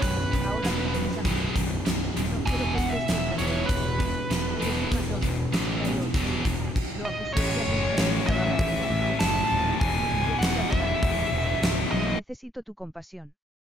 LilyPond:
<<
  \new Staff \with { instrumentName = "Lead electric guitar" } { \time 4/4 \key e \major \tempo 4 = 98 b'2 r2 | gis''8 fis''16 e''8. cis''8 b'2~ | b'2. r8 dis''8 | cis''4. e''4. a''4 |
gis''4 fis''8 e''2 dis''8 | }
  \new Staff \with { instrumentName = "Distorted electric guitar" } { \clef bass \time 4/4 \key e \major <b,, fis,>8 <b,, fis,>8 <b,, fis, b,>8 <b,, fis,>8 <b,, fis, b,>8 <b,, fis,>8 <b,, fis,>8 <b,, fis,>8 | <e, b, e>8 <e, b,>8 <e, b,>8 <e, b, e>8 <e, b,>8 <e, b,>8 <e, b,>8 <e, b, e>8 | <e, b,>8 <e, b,>8 <e, b, e>8 <e, b,>8 <e, b, e>8 <e, b,>8 r4 | <a, e a>1 |
<e, b, e>1 | }
  \new Staff \with { instrumentName = "Distorted electric guitar" } { \clef bass \time 4/4 \key e \major <b,, fis,>8 <b,, fis,>8 <b,, fis, b,>8 <b,, fis,>8 <b,, fis, b,>8 <b,, fis,>8 <b,, fis,>8 <b,, fis,>8 | <e, b, e>8 <e, b,>8 <e, b,>8 <e, b, e>8 <e, b,>8 <e, b,>8 <e, b,>8 <e, b, e>8 | <e, b,>8 <e, b,>8 <e, b, e>8 <e, b,>8 <e, b, e>8 <e, b,>8 r4 | r1 |
r1 | }
  \new Staff \with { instrumentName = "Picked electric bass" } { \clef bass \time 4/4 \key e \major b,,,8 b,,,8 e,,4 b,,,8 b,,,8 b,,,8 dis,,8 | e,,4 e,,8 e,,8 e,,4 e,,8 e,,8 | e,,8 e,,8 a,,4 e,,8 e,,8 r4 | a,,8 fis,,8 a,,8 a,,8 a,,8 a,,8 fis,,8 dis,,8 |
e,,8 cis,,8 e,,8 e,,8 e,,8 e,,8 cis,,8 b,,8 | }
  \new DrumStaff \with { instrumentName = "Drums" } \drummode { \time 4/4 <hh bd>8 <hh bd>8 <hh sn>8 hh16 sn16 <hh bd>8 <hh bd>8 <hh sn>8 hh8 | <hh bd>8 <hh bd>8 <hh sn>8 hh8 <hh bd>8 <hh bd>8 <hh sn>8 hh8 | <hh bd>8 <hh bd>8 <hh sn>8 hh16 sn16 <hh bd>8 <hh bd>8 <cymc bd>4 | <cymc bd>4 <hho sn>8 bd8 <hho bd>4 <hho sn>4 |
<hho bd>4 <hho sn>8 bd8 <hho bd>4 <hho sn>4 | }
>>